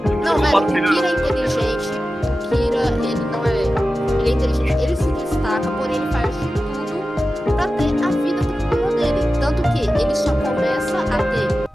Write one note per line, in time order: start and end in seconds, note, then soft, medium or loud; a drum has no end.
0.04 0.19 F1 medium
0.04 2.51 D#3 medium
0.04 0.49 G#3 medium
0.04 2.51 G#3 medium
0.04 0.50 D#4 medium
0.04 2.51 F4 medium
0.04 0.50 F4 medium
0.04 0.50 G4 medium
0.04 0.31 G#4 medium
0.04 0.51 C5 medium
0.04 kick loud
0.04 shaker soft
0.24 shaker soft
0.29 0.36 A#4 medium
0.35 0.50 C2 loud
0.35 0.55 D#4 loud
0.35 1.00 G#4 medium
0.35 shaker medium
0.50 2.48 G#3 medium
0.50 2.49 D#4 medium
0.50 2.50 F4 medium
0.55 2.51 C5 medium
0.55 2.51 G5 medium
0.55 shaker soft
0.68 high conga medium
0.68 shaker soft
0.97 1.27 F4 medium
0.97 2.18 C5 loud
0.97 shaker medium
1.16 1.26 D#1 medium
1.16 shaker soft
1.30 kick loud
1.30 cross-stick medium
1.30 shaker soft
1.47 low conga medium
1.47 shaker soft
1.60 1.89 G#4 medium
1.60 kick loud
1.60 shaker medium
1.79 shaker soft
1.92 shaker soft
2.23 2.36 C2 medium
2.23 2.51 D#5 medium
2.23 kick medium
2.23 shaker medium
2.41 shaker soft
2.51 2.66 C2 loud
2.51 4.98 C3 medium
2.51 4.98 D#3 medium
2.51 2.96 A#3 medium
2.51 4.98 A#3 medium
2.51 2.97 D4 medium
2.51 2.97 D#4 medium
2.51 2.98 G4 medium
2.51 3.43 A#4 loud
2.51 2.98 C5 medium
2.51 kick loud
2.51 shaker soft
2.72 shaker soft
2.84 2.97 G1 medium
2.84 3.03 D#4 loud
2.84 low conga medium
2.84 shaker medium
2.98 4.96 A#3 medium
2.98 4.97 D#4 medium
2.98 4.96 D5 medium
3.03 4.98 G4 medium
3.03 4.99 C5 medium
3.03 shaker soft
3.15 high conga medium
3.15 shaker soft
3.45 3.74 G4 medium
3.45 3.77 A#4 loud
3.45 kick medium
3.45 low conga medium
3.45 shaker medium
3.63 3.73 A#1 medium
3.63 shaker soft
3.75 4.65 G4 medium
3.75 kick loud
3.75 cross-stick medium
3.75 shaker soft
3.95 shaker soft
4.08 4.21 G1 medium
4.08 4.36 A#4 medium
4.08 shaker medium
4.25 4.95 C2 medium
4.25 shaker soft
4.40 shaker soft
4.70 4.98 D#5 medium
4.70 kick medium
4.70 low conga medium
4.70 shaker medium
4.88 shaker soft
4.99 5.14 C2 medium
4.99 7.45 D#3 medium
4.99 5.44 G#3 medium
4.99 7.45 G#3 medium
4.99 5.44 D#4 medium
4.99 7.45 F4 medium
4.99 5.45 F4 medium
4.99 5.45 G4 medium
4.99 5.46 C5 medium
4.99 kick loud
4.99 shaker soft
5.19 shaker soft
5.31 5.44 G1 medium
5.31 5.50 D#4 loud
5.31 shaker medium
5.45 7.43 G#3 medium
5.45 7.44 D#4 medium
5.45 7.44 F4 medium
5.50 7.46 C5 medium
5.50 7.45 G5 medium
5.50 shaker soft
5.63 high conga medium
5.63 shaker soft
5.93 6.22 F4 medium
5.93 shaker medium
6.10 6.21 A#1 medium
6.10 shaker soft
6.24 kick loud
6.24 cross-stick medium
6.24 shaker soft
6.42 low conga medium
6.42 shaker soft
6.55 6.83 G#4 medium
6.55 kick loud
6.55 shaker medium
6.74 shaker soft
6.87 shaker soft
7.17 7.30 G1 medium
7.17 7.45 D#5 medium
7.17 kick medium
7.17 shaker medium
7.36 shaker soft
7.46 7.61 A#1 loud
7.46 9.93 D3 medium
7.46 7.91 A#3 medium
7.46 9.93 A#3 medium
7.46 7.92 D4 medium
7.46 7.92 F4 medium
7.46 8.67 G#4 medium
7.46 9.93 G#4 medium
7.46 7.93 G#4 medium
7.46 7.93 C5 medium
7.46 kick loud
7.46 shaker soft
7.67 shaker soft
7.79 7.92 F1 loud
7.79 7.97 D4 medium
7.79 low conga medium
7.79 shaker medium
7.92 8.98 A#3 medium
7.92 8.99 D4 medium
7.92 9.00 F4 medium
7.98 9.01 G#4 medium
7.98 9.02 C5 medium
7.98 shaker soft
8.10 high conga medium
8.10 shaker soft
8.41 8.69 F4 medium
8.41 kick loud
8.41 low conga medium
8.41 shaker medium
8.58 8.68 G#1 medium
8.58 shaker soft
8.71 9.03 A#4 loud
8.71 kick loud
8.71 cross-stick medium
8.71 shaker soft
8.90 shaker soft
8.99 9.90 A#3 medium
8.99 9.91 D4 medium
8.99 9.92 F4 medium
8.99 9.31 G#4 medium
8.99 9.66 D5 medium
9.03 9.16 F1 medium
9.03 9.93 G#4 medium
9.03 9.94 C5 medium
9.03 shaker medium
9.20 9.51 A#1 medium
9.20 shaker soft
9.34 shaker soft
9.51 9.61 A#1 medium
9.64 9.78 A#2 medium
9.64 9.93 D5 medium
9.64 9.70 F5 loud
9.64 kick medium
9.64 low conga medium
9.64 shaker medium
9.82 9.92 A#1 medium
9.82 shaker soft
9.88 9.95 D#5 medium
9.93 10.09 F1 loud
9.93 11.66 D#3 medium
9.93 10.39 G#3 medium
9.93 11.66 G#3 medium
9.93 10.39 D#4 medium
9.93 10.40 F4 medium
9.93 11.66 F4 medium
9.93 10.40 G4 medium
9.93 10.40 C5 medium
9.93 10.59 D5 loud
9.93 kick loud
9.93 shaker soft
10.14 shaker soft
10.26 10.39 C2 loud
10.26 10.45 D#4 medium
10.26 closed hi-hat medium
10.26 shaker medium
10.40 11.66 G#3 medium
10.40 11.66 D#4 medium
10.40 11.66 F4 medium
10.45 11.66 C5 medium
10.45 11.66 G5 medium
10.45 shaker soft
10.57 11.15 C5 medium
10.57 high conga loud
10.57 shaker soft
10.88 11.16 F4 medium
10.88 closed hi-hat medium
10.88 shaker medium
11.06 11.16 D#1 medium
11.06 shaker soft
11.13 11.19 D5 medium
11.19 11.66 C5 loud
11.19 kick loud
11.19 cross-stick medium
11.19 shaker soft
11.36 low conga medium
11.36 shaker soft
11.50 11.66 G#4 medium
11.50 kick loud
11.50 closed hi-hat medium
11.50 shaker medium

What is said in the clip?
Não, velho, o. Kira é inteligente. O Kira, ele não é. Ele é inteligente, ele se destaca, porém ele faz de tudo pra ter a vida tranquila dele. Tanto que ele só começa a ter